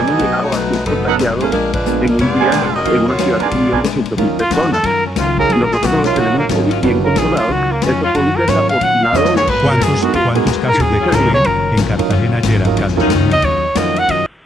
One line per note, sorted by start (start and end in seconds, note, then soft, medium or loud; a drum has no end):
0.00 0.37 D#4 medium
0.00 0.37 A4 medium
0.00 0.37 B4 medium
0.00 0.09 D5 medium
0.00 0.37 G#5 medium
0.07 0.42 B3 medium
0.07 0.42 F#4 medium
0.07 0.43 A4 medium
0.07 0.43 D#5 medium
0.07 muted upright bass stroke soft
0.07 ride soft
0.19 0.83 B1 medium
0.19 0.42 B2 soft
0.19 0.43 F#3 medium
0.19 0.43 A3 soft
0.19 0.43 D#4 medium
0.19 kick soft
0.19 ride medium
0.43 0.53 A3 medium
0.43 0.53 D#4 medium
0.43 0.53 F#4 medium
0.43 0.54 C#5 medium
0.52 0.76 B2 medium
0.52 0.76 F#3 medium
0.52 0.87 A3 medium
0.52 0.76 A3 medium
0.52 0.84 D#4 medium
0.52 0.77 D#4 medium
0.52 0.87 F#4 medium
0.52 0.87 B4 medium
0.52 snare medium
0.52 hi-hat pedal medium
0.52 ride medium
0.73 snare soft
0.73 ride soft
0.85 1.49 F#1 medium
0.85 1.09 B2 soft
0.85 1.17 F#3 medium
0.85 1.10 F#3 soft
0.85 1.10 A3 medium
0.85 1.17 B3 medium
0.85 1.17 D#4 medium
0.85 1.10 D#4 medium
0.85 1.17 A4 medium
0.85 kick soft
0.85 ride medium
1.06 1.18 F#3 medium
1.06 1.18 B3 medium
1.06 1.18 C#4 medium
1.06 1.15 D#4 loud
1.06 1.18 D#4 medium
1.06 1.15 A4 medium
1.06 1.18 A4 medium
1.06 1.15 B4 medium
1.06 1.15 F#5 loud
1.19 1.42 B2 medium
1.19 1.43 F#3 medium
1.19 1.43 A3 medium
1.19 1.43 D#4 medium
1.19 snare medium
1.19 hi-hat pedal medium
1.19 ride medium
1.40 1.52 F3 medium
1.40 1.52 G#3 medium
1.40 1.52 A3 medium
1.40 1.52 B3 soft
1.40 1.52 C#4 medium
1.40 1.52 D4 soft
1.40 1.52 F4 medium
1.40 1.52 G#4 medium
1.40 1.52 A#4 medium
1.40 ride soft
1.52 2.15 A#1 medium
1.52 1.75 A#2 soft
1.52 1.72 G#3 medium
1.52 1.75 G#3 soft
1.52 1.76 B3 medium
1.52 1.72 D4 medium
1.52 1.76 D4 soft
1.52 1.72 F4 medium
1.52 1.72 A#4 medium
1.52 kick soft
1.52 ride medium
1.73 2.05 G#3 medium
1.73 2.04 D4 medium
1.73 2.04 F4 medium
1.73 2.05 B4 medium
1.73 kick medium
1.73 ride medium
1.85 2.08 A#2 medium
1.85 2.05 G#3 soft
1.85 2.08 G#3 medium
1.85 2.05 B3 soft
1.85 2.08 B3 medium
1.85 2.05 D4 soft
1.85 2.09 D4 medium
1.85 2.05 F4 soft
1.85 2.05 A#4 medium
1.85 hi-hat pedal medium
2.07 2.19 G#3 medium
2.07 2.19 D4 medium
2.07 2.19 F4 medium
2.07 2.19 A#4 medium
2.07 ride soft
2.19 2.82 F1 medium
2.19 2.41 A#2 soft
2.19 2.42 G#3 soft
2.19 2.70 B3 medium
2.19 2.42 B3 medium
2.19 2.43 D4 soft
2.19 2.70 F4 medium
2.19 2.70 G#4 medium
2.19 2.70 D5 loud
2.19 kick soft
2.19 ride medium
2.39 2.51 G#3 medium
2.39 2.51 B3 medium
2.39 2.82 D4 loud
2.39 2.51 D4 medium
2.39 2.52 F4 medium
2.39 2.52 G#4 medium
2.39 2.82 A#4 medium
2.39 2.82 B4 medium
2.39 2.82 G#5 loud
2.52 2.75 A#2 medium
2.52 2.75 G#3 medium
2.52 2.75 B3 medium
2.52 2.75 D4 medium
2.52 snare medium
2.52 hi-hat pedal soft
2.52 ride medium
2.75 3.07 C#4 medium
2.75 3.07 F#4 medium
2.75 3.07 A#4 medium
2.75 3.08 D#5 medium
2.84 3.36 D#2 medium
2.84 3.08 D#3 soft
2.84 3.05 F#3 medium
2.84 3.08 F#3 soft
2.84 3.05 C#4 medium
2.84 3.09 C#4 soft
2.84 2.99 D#4 medium
2.84 3.05 D#4 soft
2.84 3.05 F4 soft
2.84 3.09 F4 soft
2.84 2.99 F#4 medium
2.84 3.05 A#4 medium
2.84 2.99 C#5 medium
2.84 2.99 F5 medium
2.84 kick soft
2.84 ride medium
3.08 3.38 A#3 medium
3.08 3.38 F4 medium
3.08 3.38 F#4 medium
3.08 3.38 C#5 medium
3.18 3.41 D#3 soft
3.18 3.41 F#3 medium
3.18 3.38 F#3 soft
3.18 3.41 C#4 medium
3.18 3.38 C#4 soft
3.18 3.38 D#4 soft
3.18 3.41 F4 medium
3.18 3.39 F4 soft
3.18 3.39 C#5 medium
3.18 snare medium
3.18 hi-hat pedal medium
3.18 ride medium
3.39 3.86 B3 medium
3.39 3.47 D4 medium
3.39 3.86 F4 medium
3.39 3.86 G#4 medium
3.39 3.47 A#4 medium
3.39 3.47 B4 medium
3.39 3.85 D5 medium
3.39 3.47 G#5 medium
3.39 muted upright bass stroke soft
3.39 ride soft
3.51 4.14 A#1 medium
3.51 3.74 A#2 soft
3.51 3.74 G#3 soft
3.51 3.74 B3 soft
3.51 3.75 D4 soft
3.51 kick soft
3.51 ride medium
3.72 3.80 D4 medium
3.72 3.80 A#4 medium
3.72 3.80 B4 medium
3.72 3.80 G#5 medium
3.72 kick soft
3.84 4.07 A#2 medium
3.84 4.07 G#3 medium
3.84 4.07 B3 medium
3.84 4.08 D4 medium
3.84 snare medium
3.84 hi-hat pedal medium
3.84 ride medium
4.05 ride soft
4.17 4.49 D#2 medium
4.17 4.39 D#3 soft
4.17 4.36 F#3 medium
4.17 4.40 F#3 soft
4.17 4.37 C#4 medium
4.17 4.40 C#4 medium
4.17 4.37 D#4 medium
4.17 4.40 F4 medium
4.17 4.37 F4 medium
4.17 4.37 A#4 medium
4.17 kick soft
4.17 ride medium
4.39 4.54 F4 medium
4.39 ride soft
4.50 4.83 F2 medium
4.50 4.73 D#3 medium
4.50 4.73 F#3 medium
4.50 4.73 C#4 medium
4.50 4.74 F4 medium
4.50 4.72 F#4 medium
4.50 kick soft
4.50 snare medium
4.50 hi-hat pedal medium
4.50 ride medium
4.61 snare soft
4.73 4.87 A4 medium
4.73 snare soft
4.83 5.15 F#2 medium
4.83 5.06 D#3 soft
4.83 5.06 F#3 soft
4.83 5.07 C#4 soft
4.83 5.07 F4 soft
4.83 5.06 A#4 medium
4.83 kick soft
4.83 ride medium
5.06 5.20 C#4 soft
5.15 5.48 C#2 medium
5.15 5.39 D#3 medium
5.15 5.67 D#3 medium
5.15 5.39 F#3 medium
5.15 5.67 F#3 medium
5.15 5.39 C#4 medium
5.15 5.67 C#4 medium
5.15 5.67 F4 medium
5.15 5.39 F4 medium
5.15 kick soft
5.15 snare medium
5.15 hi-hat pedal medium
5.15 ride medium
5.38 5.49 F#3 medium
5.38 5.49 C#4 medium
5.38 5.49 D#4 medium
5.38 5.49 F4 medium
5.38 5.49 G#4 medium
5.38 5.54 A#4 loud
5.38 kick soft
5.49 5.82 A#1 medium
5.49 5.72 D#3 soft
5.49 5.72 F#3 soft
5.49 5.72 C#4 medium
5.49 5.73 F4 soft
5.49 5.65 G#4 medium
5.49 kick soft
5.49 ride medium
5.63 5.75 A#4 medium
5.71 5.87 G#4 medium
5.71 snare soft
5.82 6.15 B1 medium
5.82 6.05 D#3 medium
5.82 6.05 F#3 medium
5.82 6.05 C#4 medium
5.82 6.06 F4 medium
5.82 6.05 F#4 medium
5.82 kick soft
5.82 snare medium
5.82 hi-hat pedal medium
5.82 ride medium
6.04 6.47 F#3 medium
6.04 6.47 C#4 medium
6.04 6.47 D#4 medium
6.04 6.20 F4 medium
6.04 6.47 F4 medium
6.04 6.48 A#4 medium
6.04 snare medium
6.04 ride soft
6.15 6.48 A#1 medium
6.15 6.38 D#3 soft
6.15 6.38 F#3 soft
6.15 6.39 C#4 soft
6.15 6.39 F4 medium
6.15 6.38 F#4 medium
6.15 kick soft
6.15 ride medium
6.39 6.45 A#3 medium
6.49 6.81 G#1 medium
6.49 6.71 D#3 medium
6.49 6.72 F#3 medium
6.49 7.00 F#3 medium
6.49 7.00 C#4 medium
6.49 6.72 C#4 medium
6.49 7.00 D#4 medium
6.49 6.72 F4 medium
6.49 7.00 F4 soft
6.49 7.00 A#4 medium
6.49 kick soft
6.49 snare medium
6.49 hi-hat pedal medium
6.49 ride medium
6.69 6.78 D#3 medium
6.69 6.78 F#3 medium
6.69 6.78 C#4 medium
6.69 6.78 F4 medium
6.69 ride soft
6.82 7.15 F#1 medium
6.82 7.04 D#3 soft
6.82 7.05 F#3 medium
6.82 7.02 G3 medium
6.82 7.05 C#4 medium
6.82 7.02 D4 soft
6.82 7.02 E4 soft
6.82 7.06 F4 medium
6.82 7.02 F#4 soft
6.82 7.02 B4 medium
6.82 kick soft
6.82 ride medium
7.04 7.74 F#3 soft
7.04 7.75 C#4 soft
7.04 7.75 D#4 soft
7.04 7.75 F4 soft
7.04 7.19 A#4 medium
7.04 7.75 A#4 soft
7.15 7.35 A#1 medium
7.15 7.38 D#3 medium
7.15 7.38 F#3 medium
7.15 7.38 C#4 medium
7.15 7.38 F4 medium
7.15 7.37 G#4 medium
7.15 kick soft
7.15 snare medium
7.15 hi-hat pedal medium
7.15 ride medium
7.36 7.53 F4 medium
7.36 muted upright bass stroke soft
7.36 ride medium
7.48 7.81 C#2 medium
7.48 7.71 D#3 soft
7.48 7.71 F#3 soft
7.48 7.72 C#4 medium
7.48 7.72 F4 medium
7.48 7.73 F#4 medium
7.48 kick soft
7.72 7.85 A#3 medium
7.82 8.14 F2 medium
7.82 8.04 D#3 medium
7.82 8.05 F#3 medium
7.82 8.05 C#4 medium
7.82 8.03 C#4 medium
7.82 8.05 F4 medium
7.82 kick soft
7.82 snare medium
7.82 hi-hat pedal soft
7.82 ride medium
8.03 8.11 D#3 medium
8.03 8.12 F#3 medium
8.03 8.11 C#4 medium
8.03 8.17 F4 medium
8.03 8.11 F4 medium
8.15 8.47 F#2 medium
8.15 8.37 D#3 soft
8.15 8.38 F#3 soft
8.15 8.38 C#4 soft
8.15 8.39 F4 medium
8.15 8.37 F#4 medium
8.15 kick soft
8.15 ride medium
8.36 8.50 A#4 medium
8.47 8.80 G#2 medium
8.47 8.70 D#3 medium
8.47 8.67 F#3 soft
8.47 8.70 F#3 medium
8.47 8.67 C#4 soft
8.47 8.71 C#4 medium
8.47 8.67 D#4 soft
8.47 8.67 F4 soft
8.47 8.71 F4 medium
8.47 8.67 A#4 medium
8.47 8.69 C#5 medium
8.47 kick soft
8.47 snare medium
8.47 hi-hat pedal medium
8.47 ride medium
8.69 8.84 F5 loud
8.69 ride soft
8.79 9.12 A#2 medium
8.79 9.02 D#3 medium
8.79 9.03 F#3 soft
8.79 9.03 C#4 medium
8.79 9.04 F4 soft
8.79 9.04 F#5 loud
8.79 kick soft
8.79 ride medium
9.03 9.18 F5 medium
9.12 9.45 F2 medium
9.12 9.35 D#3 medium
9.12 9.36 F#3 medium
9.12 9.33 F#3 medium
9.12 9.36 C#4 medium
9.12 9.33 C#4 medium
9.12 9.33 D#4 medium
9.12 9.36 F4 medium
9.12 9.33 F4 medium
9.12 9.34 C#5 medium
9.12 snare soft
9.12 hi-hat pedal medium
9.17 9.36 D#5 medium
9.25 snare medium
9.34 9.43 F#3 medium
9.34 9.43 A#3 medium
9.34 9.43 B3 medium
9.34 9.43 G#4 medium
9.34 9.51 C#5 medium
9.34 snare medium
9.45 9.79 G#2 medium
9.45 9.68 G#3 soft
9.45 9.69 B3 medium
9.45 9.69 F#4 soft
9.45 9.69 A#4 medium
9.45 kick medium
9.45 crash medium
9.49 9.71 B4 medium
9.70 9.85 A#4 medium
9.80 10.12 F#2 medium
9.80 10.02 G#3 medium
9.80 10.02 B3 medium
9.80 10.03 F#4 medium
9.80 10.03 G#4 medium
9.80 10.03 A#4 medium
9.80 kick soft
9.80 snare medium
9.80 hi-hat pedal medium
9.80 ride medium
10.01 10.11 G#3 medium
10.01 10.12 B3 medium
10.01 10.12 D#4 medium
10.01 10.12 F#4 medium
10.01 10.13 F#4 medium
10.01 10.12 A#4 medium
10.01 ride soft
10.13 10.45 F2 medium
10.13 10.35 G#3 soft
10.13 10.35 B3 medium
10.13 10.27 F4 medium
10.13 10.36 F#4 medium
10.13 10.36 A#4 medium
10.13 kick soft
10.13 ride medium
10.34 10.77 F#3 medium
10.34 10.45 G#3 medium
10.34 10.76 A#3 medium
10.34 10.77 B3 medium
10.34 10.45 B3 medium
10.34 10.45 D#4 medium
10.34 10.45 F#4 medium
10.34 10.77 G#4 medium
10.34 10.45 A#4 medium
10.34 ride soft
10.46 10.78 D#2 medium
10.46 10.68 G#3 medium
10.46 10.69 B3 medium
10.46 10.69 F#4 medium
10.46 10.69 A#4 medium
10.46 kick soft
10.46 snare medium
10.46 hi-hat pedal medium
10.46 ride medium
10.68 10.82 A#4 medium
10.79 11.11 D#2 medium
10.79 11.01 D#3 soft
10.79 11.02 F#3 medium
10.79 11.02 C#4 soft
10.79 11.02 F4 medium
10.79 11.16 G#4 medium
10.79 kick soft
10.79 ride medium
11.00 11.42 D#3 medium
11.00 11.43 F#3 medium
11.00 11.43 C#4 medium
11.00 11.43 F4 loud
11.11 11.44 C#2 medium
11.11 11.34 D#3 medium
11.11 11.34 F#3 medium
11.11 11.34 C#4 medium
11.11 11.35 F4 medium
11.11 11.33 A#4 medium
11.11 kick soft
11.11 snare medium
11.11 hi-hat pedal medium
11.11 ride medium
11.34 11.47 C#5 loud
11.44 11.77 F#1 medium
11.44 11.67 D#3 medium
11.44 11.68 F#3 soft
11.44 11.68 C#4 medium
11.44 11.68 F4 soft
11.44 11.78 A#4 medium
11.44 kick soft
11.44 ride medium
11.77 11.97 A#1 medium
11.77 12.00 D#3 medium
11.77 12.01 F#3 medium
11.77 12.01 C#4 medium
11.77 12.02 F4 medium
11.77 kick soft
11.77 snare medium
11.77 hi-hat pedal medium
11.77 ride medium
11.98 12.09 F#3 medium
11.98 12.09 C#4 medium
11.98 12.10 D#4 medium
11.98 12.10 F4 medium
11.98 12.10 A#4 medium
11.98 muted upright bass stroke soft
11.98 ride medium
12.10 12.43 F#1 medium
12.10 12.33 D#3 medium
12.10 12.61 D#3 medium
12.10 12.34 F#3 medium
12.10 12.61 F#3 medium
12.10 12.61 C#4 medium
12.10 12.34 C#4 medium
12.10 12.61 F4 medium
12.10 12.34 F4 medium
12.10 kick soft
12.10 ride medium
12.43 12.76 G#1 medium
12.43 12.66 D#3 medium
12.43 12.66 F#3 medium
12.43 12.66 C#4 medium
12.43 12.66 F4 medium
12.43 kick soft
12.43 snare medium
12.43 hi-hat pedal medium
12.43 ride medium
12.65 12.76 F#3 medium
12.65 12.76 C#4 medium
12.65 12.76 D#4 medium
12.65 12.76 F4 medium
12.65 12.76 A#4 medium
12.65 ride soft
12.76 13.09 A#1 medium
12.76 12.99 D#3 medium
12.76 13.00 F#3 medium
12.76 13.00 C#4 medium
12.76 13.00 F4 medium
12.76 kick soft
12.76 ride medium
12.88 snare soft
12.96 13.41 D#3 loud
12.96 13.08 F#3 medium
12.96 13.08 C#4 medium
12.96 13.41 C#4 medium
12.96 13.08 D#4 medium
12.96 13.41 D#4 loud
12.96 13.08 F4 medium
12.96 13.08 A#4 medium
12.96 snare soft
13.01 13.42 F#3 medium
13.09 13.42 C#2 medium
13.09 13.32 D#3 medium
13.09 13.32 F#3 medium
13.09 13.32 C#4 medium
13.09 13.33 F4 medium
13.09 kick soft
13.09 snare medium
13.09 hi-hat pedal medium
13.09 ride medium
13.31 13.46 D#5 loud
13.31 ride medium
13.42 13.75 D#2 medium
13.42 13.65 D#3 soft
13.42 13.65 F#3 soft
13.42 13.65 C#4 medium
13.42 13.66 F4 soft
13.42 13.79 C#5 medium
13.42 kick soft
13.42 ride medium
13.75 14.07 F2 medium
13.75 13.98 D#3 medium
13.75 13.98 F#3 medium
13.75 14.25 C#4 soft
13.75 13.98 C#4 medium
13.75 14.25 D#4 soft
13.75 14.26 F4 soft
13.75 13.99 F4 medium
13.75 14.25 F#4 soft
13.75 14.26 A#4 medium
13.75 14.00 D#5 medium
13.75 kick soft
13.75 snare medium
13.75 hi-hat pedal medium
13.75 ride medium
13.96 14.12 F#5 loud
13.96 ride soft
14.08 14.26 F#2 medium
14.08 14.26 D#3 soft
14.08 14.26 F#3 soft
14.08 14.26 C#4 soft
14.08 14.26 F4 medium
14.08 14.26 D#5 medium
14.08 kick soft
14.08 ride medium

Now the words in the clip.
hemos llegado a 100 contagiados en un día en una ciudad de 1.200.000 personas. Nosotros tenemos el COVID bien controlado. Esto fue un desafortunado. y ¿Cuántos, ¿cuántos casos de COVID en Cartagena ayer, alcalde, por ejemplo?